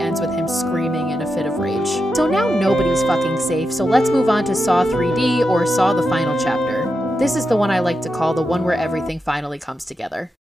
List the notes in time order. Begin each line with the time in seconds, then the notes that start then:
Already playing: G2 B3 E4 G4
0.10 G3 E4
0.28 E4
0.47 B3
0.65 E4
0.84 B3
1.02 E4
1.20 B3 D4
1.38 E4
1.57 G2 G4
1.75 F4
1.93 B3
2.11 F4 B4
2.29 G3 D5
2.48 F4
2.67 C3 C5
2.86 G4
3.04 E4
3.23 G4
3.42 C4
3.61 G4
3.80 C3 A4
3.99 G4
4.17 E4
4.37 G4
4.55 A#3 A4
4.74 G4
4.93 B2 B4
5.11 D#4
5.30 F#4
5.49 D#4
5.67 B3
5.86 D#4
6.05 C3 C5
6.25 B3
6.44 E4
6.64 B3
6.83 G3 E4
7.02 B3
7.23 B2 D#4
7.43 F#4
7.63 B3
7.83 F#4
8.04 A3 F#4
8.24 F#4
8.45 E2 E4
8.64 E4
8.85 B3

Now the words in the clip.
ends with him screaming in a fit of rage. So now nobody's fucking safe, so let's move on to Saw 3D or Saw the final chapter. This is the one I like to call the one where everything finally comes together.